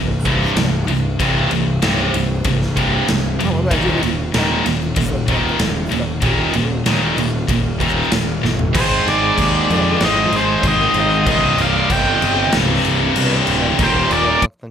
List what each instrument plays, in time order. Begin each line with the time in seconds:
Already playing: picked electric bass C1, distorted electric guitar C2 G2
0.25 distorted electric guitar C2 G2 C3, kick, ride
0.56 picked electric bass C1, distorted electric guitar C2 G2, snare, ride
0.87 picked electric bass C1, distorted electric guitar C2 G2, ride
1.19 picked electric bass C1, distorted electric guitar C2 G2 C3, kick, ride
1.50 picked electric bass C1, distorted electric guitar C2 G2, ride
1.82 picked electric bass C1, distorted electric guitar C2 G2 C3, snare, ride
2.13 picked electric bass C1, distorted electric guitar C2 G2, ride
2.44 picked electric bass C1, distorted electric guitar C2 G2, kick, ride
2.62 snare
2.77 distorted electric guitar C2 G2 C3, kick, ride
3.07 picked electric bass C1, distorted electric guitar C2 G2, snare, ride
3.39 picked electric bass F1, distorted electric guitar C2 G2, ride
3.71 picked electric bass D#1, distorted electric guitar D#2 A#2 D#3, kick, ride
4.02 picked electric bass D#1, distorted electric guitar D#2 A#2, ride
4.34 picked electric bass D#1, distorted electric guitar D#2 A#2 D#3, snare, ride
4.65 picked electric bass D#1, distorted electric guitar D#2 A#2, snare, ride
4.96 picked electric bass D#1, distorted electric guitar D#2 A#2, kick, ride
5.28 distorted electric guitar D#2 A#2 D#3, kick, ride
5.59 picked electric bass D#1, distorted electric guitar D#2 A#2, snare, ride
5.91 picked electric bass D#1, distorted electric guitar D#2 A#2, ride
6.22 picked electric bass D#1, distorted electric guitar D#2 A#2 D#3, kick, ride
6.54 picked electric bass D#1, distorted electric guitar D#2 A#2, ride
6.86 picked electric bass D#1, distorted electric guitar D#2 A#2 D#3, snare, ride
7.17 picked electric bass D#1, distorted electric guitar D#2 A#2, ride
7.48 picked electric bass D#1, distorted electric guitar D#2 A#2, kick, ride
7.80 distorted electric guitar D#2 A#2 D#3, kick, ride
8.12 picked electric bass D#1, distorted electric guitar D#2 A#2, snare, ride
8.43 picked electric bass G1, distorted electric guitar D#2 A#2, snare
8.59 floor tom
8.74 picked electric bass G#1, distorted electric guitar G#2 D#3 G#3, lead electric guitar G#4 C5, kick, crash
9.07 picked electric bass G#1, lead electric guitar G#4 D5, snare, crash
9.38 picked electric bass D#2, kick, crash
9.70 picked electric bass F2, crash
10.00 picked electric bass G#1, distorted electric guitar G#2 D#3 G#3, lead electric guitar D#5, snare, crash
10.05 lead electric guitar C5
10.32 picked electric bass G#1, crash
10.37 lead electric guitar G#4 C5
10.63 picked electric bass G#1, kick, crash
10.68 lead electric guitar C5 D#5
10.94 picked electric bass G#1, crash
10.99 lead electric guitar C5 D#5
11.26 picked electric bass C1, distorted electric guitar C2 G2 C3, kick, crash
11.31 lead electric guitar C5 D#5
11.58 picked electric bass C1, lead electric guitar D5 F5, crash
11.90 picked electric bass G1, lead electric guitar D#5 G5, kick, crash
12.22 picked electric bass G1, crash
12.52 picked electric bass C1, distorted electric guitar C2 G2 C3, snare, crash
12.85 picked electric bass C1, crash
13.16 picked electric bass C2, crash
13.47 picked electric bass D1, crash
13.78 picked electric bass D#1, distorted electric guitar D#2 A#2 D#3, kick, crash
13.83 lead electric guitar G4 C5
14.11 picked electric bass D#1, lead electric guitar D5, crash
14.15 lead electric guitar A#4
14.42 picked electric bass A#1, kick, crash